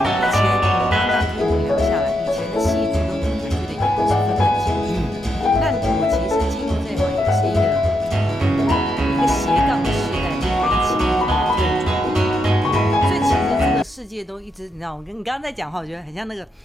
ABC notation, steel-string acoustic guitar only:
X:1
M:4/4
L:1/8
Q:"Swing" 1/4=208
K:E
V:1 name="Steel-string acoustic guitar"
[B,,F,B,DF] [B,DF] [F,B,DF] [B,DF] [B,,F,B,DF] [B,DF] [F,B,DF] [B,DF] | [E,,B,,E,G,B,E] [E,G,B,E] [E,G,B,E] [E,G,B,E] [E,,B,,E,G,B,E] [E,G,B,E] [E,G,B,E] [E,G,B,E] | [A,,E,A,CE] [A,CE] [E,A,CE] [A,CE] [A,,E,A,CE] [A,CE] [E,A,CE] [A,CE] | [E,,B,,E,G,B,E] [E,G,B,E] [E,G,B,E] [E,G,B,E] [E,,B,,E,G,B,E] [E,G,B,E] [E,G,B,E] [E,G,B,E] |
[E,,B,,E,G,B,E] [E,G,B,E] [E,G,B,E] [E,G,B,E] [E,,B,,E,G,B,E] [E,G,B,E] [E,G,B,E] [E,G,B,E] | [A,,E,A,CE] [A,CE] [E,A,CE] [A,CE] [A,,E,A,CE] [A,CE] [E,A,CE] [A,CE] | [E,,B,,E,G,B,E] [E,G,B,E] [E,G,B,E] [E,G,B,E] [E,,B,,E,G,B,E] [E,G,B,E] [E,G,B,E] [E,G,B,E] | [E,,B,,E,G,B,E] [E,G,B,E] [E,G,B,E] [E,G,B,E] [E,,B,,E,G,B,E] [E,G,B,E] [E,G,B,E] [E,G,B,E] |
[E,,B,,E,G,B,E] [E,G,B,E] [E,G,B,E] [E,G,B,E] [E,,B,,E,G,B,E] [E,G,B,E] [E,G,B,E] [E,G,B,E] | [B,,F,B,DF] [B,DF] [F,B,DF] [B,DF] [B,,F,B,DF] [B,DF] [F,B,DF] [B,DF] | [B,,F,B,DF] [B,DF] [F,B,DF] [B,DF] [B,,F,B,DF] [B,DF] [F,B,DF] [B,DF] | [E,,B,,E,B,EG] [E,B,EG] [E,B,EG] [E,B,EG] [E,,B,,E,B,EG] [E,B,EG] [E,B,EG] [B,EG] |]